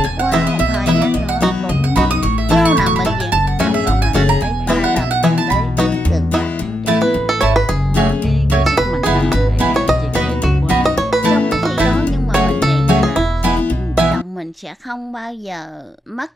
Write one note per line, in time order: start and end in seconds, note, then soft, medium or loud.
0.04 0.46 E1 medium
0.04 0.57 E2 medium
0.04 0.19 G#5 medium
0.19 0.32 F#5 loud
0.32 0.58 E3 loud
0.32 0.58 G#3 loud
0.32 0.59 B3 loud
0.32 0.40 B3 medium
0.32 0.59 E4 loud
0.32 0.36 E4 medium
0.32 0.47 E5 medium
0.47 0.59 D#5 loud
0.59 1.00 B1 medium
0.59 1.12 B2 loud
0.59 0.74 E5 loud
0.74 0.86 D#5 loud
0.86 1.01 E3 medium
0.86 1.01 G#3 medium
0.86 1.02 B3 medium
0.86 0.94 B3 medium
0.86 1.01 E4 loud
0.86 0.90 E4 medium
0.86 1.01 E5 loud
1.02 1.15 B3 soft
1.02 1.14 E4 medium
1.02 1.14 D5 loud
1.14 1.55 B1 medium
1.14 1.66 B2 medium
1.14 1.29 D#5 medium
1.29 1.36 F#5 loud
1.41 1.67 F#3 medium
1.41 1.68 B3 loud
1.41 1.49 B3 medium
1.41 1.68 D#4 medium
1.41 1.49 D#4 medium
1.41 1.68 F#4 loud
1.41 1.49 F#4 medium
1.69 1.92 C#2 medium
1.69 2.21 F#2 loud
1.69 1.83 D#5 medium
1.84 1.95 F#5 medium
1.96 2.19 B1 medium
1.96 2.10 F#3 loud
1.96 2.03 B3 medium
1.96 2.11 B3 medium
1.96 2.11 D#4 loud
1.96 2.03 D#4 medium
1.96 2.03 F#4 medium
1.96 2.09 F#4 loud
1.96 2.10 B5 loud
2.11 2.24 D#4 medium
2.11 2.23 F#4 medium
2.11 2.22 D#6 loud
2.23 2.64 A1 medium
2.23 2.75 A2 loud
2.23 2.37 C#6 loud
2.38 2.50 E5 medium
2.49 2.76 E3 loud
2.49 2.76 A3 medium
2.49 2.58 A3 medium
2.49 2.76 B3 loud
2.49 2.77 E4 loud
2.49 2.54 E4 medium
2.49 2.65 A5 medium
2.65 2.77 C#6 loud
2.77 3.18 E1 medium
2.77 3.04 A2 medium
2.77 2.86 B5 loud
2.86 2.95 C#6 loud
2.96 3.05 B5 loud
3.05 3.31 G#2 medium
3.05 3.12 A3 medium
3.05 3.08 E4 medium
3.05 3.20 A5 medium
3.20 3.32 G#5 loud
3.32 3.53 F#1 medium
3.32 3.85 F#2 loud
3.32 3.47 A5 loud
3.47 3.59 F#5 medium
3.59 3.83 A1 medium
3.59 3.74 F#3 medium
3.59 3.74 A3 loud
3.59 3.66 A3 medium
3.59 3.74 C#4 loud
3.59 3.67 C#4 medium
3.59 3.67 F#4 medium
3.59 3.73 G#4 loud
3.59 3.74 G#5 loud
3.74 3.88 C#4 soft
3.74 3.86 G#4 medium
3.74 3.86 E5 loud
3.87 4.10 G#1 medium
3.87 4.39 C#3 loud
3.87 4.01 F#5 medium
4.02 4.14 G#5 loud
4.13 4.38 F#1 loud
4.13 4.28 F#3 medium
4.13 4.29 A3 medium
4.13 4.21 A3 medium
4.13 4.29 C#4 loud
4.13 4.22 C#4 medium
4.13 4.22 F#4 medium
4.13 4.27 G#4 loud
4.13 4.29 A5 loud
4.28 4.42 C#4 soft
4.28 4.41 G#4 medium
4.28 4.41 A#5 loud
4.41 4.82 E1 medium
4.41 4.93 E2 loud
4.41 4.81 G#5 medium
4.67 4.94 E3 loud
4.67 4.95 G#3 loud
4.67 4.95 B3 loud
4.67 4.76 B3 medium
4.67 4.95 E4 loud
4.67 4.72 E4 medium
4.84 4.96 F#5 loud
4.96 5.37 B1 medium
4.96 5.49 B2 loud
4.96 5.10 E5 medium
5.11 5.23 F#5 loud
5.23 5.37 E3 loud
5.23 5.38 G#3 loud
5.23 5.30 B3 medium
5.23 5.38 B3 medium
5.23 5.26 E4 medium
5.23 5.36 E4 medium
5.23 5.37 G#5 medium
5.37 5.51 B3 soft
5.37 5.50 E4 medium
5.37 5.50 A5 loud
5.50 5.91 B1 medium
5.50 6.03 B2 medium
5.50 5.59 B5 loud
5.77 5.92 F#3 loud
5.77 5.92 B3 loud
5.77 5.85 B3 medium
5.77 5.93 D#4 loud
5.77 5.85 D#4 medium
5.77 5.85 F#4 medium
5.77 5.91 F#4 loud
5.92 6.06 D#4 medium
5.92 6.05 F#4 medium
6.05 6.46 E2 loud
6.05 6.57 E2 loud
6.31 6.58 E3 medium
6.31 6.58 G#3 loud
6.31 6.59 B3 medium
6.31 6.40 B3 medium
6.31 6.59 E4 loud
6.31 6.36 E4 medium
6.59 7.01 A1 medium
6.59 7.12 A2 medium
6.86 7.01 E3 medium
6.86 6.97 A3 medium
6.86 7.02 A3 medium
6.86 7.02 B3 loud
6.86 6.97 E4 medium
6.86 7.00 E4 loud
6.86 6.97 B4 loud
6.86 6.98 A5 loud
7.01 7.15 B3 medium
7.01 7.14 E4 medium
7.01 7.30 B4 loud
7.14 7.38 A1 loud
7.14 7.41 A2 medium
7.29 7.42 A4 loud
7.41 7.65 G#1 medium
7.41 7.68 G#2 loud
7.41 7.52 A3 medium
7.41 7.52 E4 loud
7.41 7.52 B4 medium
7.41 7.55 C#5 medium
7.41 7.52 A5 loud
7.56 7.69 B4 loud
7.69 8.10 F#1 medium
7.69 8.21 F#2 loud
7.69 8.35 G#4 medium
7.94 8.10 F#3 loud
7.94 8.10 A3 loud
7.94 8.06 A3 medium
7.94 8.11 C#4 loud
7.94 8.07 F#4 loud
7.94 8.08 G#4 loud
7.94 8.07 C#5 loud
7.94 8.07 G#5 loud
8.09 8.24 C#4 soft
8.09 8.22 G#4 medium
8.22 8.65 C#2 medium
8.22 8.49 G#2 medium
8.50 8.77 F#2 medium
8.50 8.61 A3 medium
8.50 8.61 F#4 medium
8.50 8.62 C#5 loud
8.50 8.62 G#5 loud
8.66 8.78 A4 loud
8.77 8.99 E1 medium
8.77 9.30 E2 medium
8.77 9.04 B4 loud
9.03 9.30 F#1 medium
9.03 9.20 E3 medium
9.03 9.20 G#3 medium
9.03 9.16 B3 loud
9.03 9.20 B3 loud
9.03 9.16 E4 medium
9.03 9.19 E4 medium
9.03 9.33 G#4 medium
9.03 9.16 B4 medium
9.03 9.16 G#5 loud
9.20 9.34 B3 medium
9.20 9.33 E4 medium
9.32 9.57 G#1 loud
9.32 9.85 B2 loud
9.32 9.46 B4 loud
9.59 9.85 A1 medium
9.59 9.74 E3 loud
9.59 9.74 G#3 medium
9.59 9.70 B3 medium
9.59 9.75 B3 medium
9.59 9.70 E4 medium
9.59 9.73 E4 loud
9.59 9.71 B4 loud
9.59 9.71 G#5 loud
9.74 9.88 B3 soft
9.74 9.87 E4 medium
9.74 9.87 C#5 loud
9.88 10.08 B1 medium
9.88 10.40 B2 loud
9.88 10.14 D#5 loud
10.13 10.39 D#2 medium
10.13 10.29 F#3 loud
10.13 10.29 B3 loud
10.13 10.25 B3 medium
10.13 10.30 D#4 loud
10.13 10.25 F#4 medium
10.13 10.28 F#4 loud
10.13 10.41 B4 medium
10.13 10.25 D#5 medium
10.13 10.25 B5 loud
10.29 10.43 D#4 soft
10.29 10.42 F#4 medium
10.42 10.66 C#2 medium
10.42 10.95 F#2 loud
10.42 10.57 F#4 medium
10.69 10.93 B1 medium
10.69 10.84 F#3 loud
10.69 10.84 B3 medium
10.69 10.80 B3 medium
10.69 10.84 D#4 loud
10.69 10.80 F#4 loud
10.69 10.83 F#4 medium
10.69 10.80 D#5 loud
10.69 10.80 B5 medium
10.84 10.97 D#4 soft
10.84 10.97 F#4 medium
10.84 10.97 D#5 loud
10.97 11.38 A1 medium
10.97 11.50 A2 medium
10.97 11.12 C#5 loud
11.13 11.54 B4 loud
11.23 11.50 E3 medium
11.23 11.50 A3 loud
11.23 11.35 A3 medium
11.23 11.51 B3 loud
11.23 11.35 E4 medium
11.23 11.51 E4 loud
11.23 11.35 B4 medium
11.23 11.35 A5 loud
11.51 11.76 A1 medium
11.51 12.04 E2 medium
11.51 11.64 A4 loud
11.63 11.67 F4 medium
11.63 11.78 F#4 medium
11.78 12.03 G#1 medium
11.78 11.93 E3 medium
11.78 11.93 A3 medium
11.78 11.89 A3 medium
11.78 11.94 B3 loud
11.78 12.04 E4 medium
11.78 11.90 E4 medium
11.78 11.92 E4 loud
11.78 11.90 B4 medium
11.78 11.90 A5 medium
11.93 12.07 B3 soft
11.93 12.06 E4 medium
12.07 12.48 F#1 medium
12.07 12.59 F#2 loud
12.34 12.48 F#3 loud
12.34 12.44 A3 medium
12.34 12.49 A3 loud
12.34 12.49 C#4 loud
12.34 12.44 F#4 loud
12.34 12.47 G#4 loud
12.34 12.60 C#5 loud
12.34 12.44 C#5 loud
12.34 12.45 G#5 loud
12.48 12.62 C#4 medium
12.48 12.61 G#4 medium
12.62 13.02 C#2 medium
12.62 13.14 C#3 loud
12.62 13.05 A4 loud
12.88 13.03 F#3 medium
12.88 13.03 A3 loud
12.88 12.99 A3 loud
12.88 13.03 C#4 loud
12.88 12.99 F#4 loud
12.88 13.01 G#4 loud
12.88 12.99 C#5 loud
12.88 12.99 G#5 loud
13.02 13.16 C#4 soft
13.02 13.15 G#4 medium
13.02 13.16 G#4 loud
13.16 13.57 E1 medium
13.16 13.68 E2 loud
13.16 13.55 E4 medium
13.43 13.58 E3 medium
13.43 13.58 G#3 loud
13.43 13.54 B3 loud
13.43 13.58 B3 medium
13.43 13.54 E4 medium
13.43 13.56 E4 loud
13.43 13.54 B4 loud
13.43 13.54 G#5 loud
13.57 13.71 B3 medium
13.57 13.70 E4 medium
13.70 14.11 B1 medium
13.70 14.22 B2 medium
13.97 14.12 E3 loud
13.97 14.12 G#3 medium
13.97 14.08 B3 loud
13.97 14.13 B3 loud
13.97 14.08 E4 medium
13.97 14.11 E4 loud
13.97 14.09 B4 loud
13.97 14.22 E5 loud
13.97 14.09 G#5 loud
14.12 14.22 B3 medium
14.12 14.22 E4 medium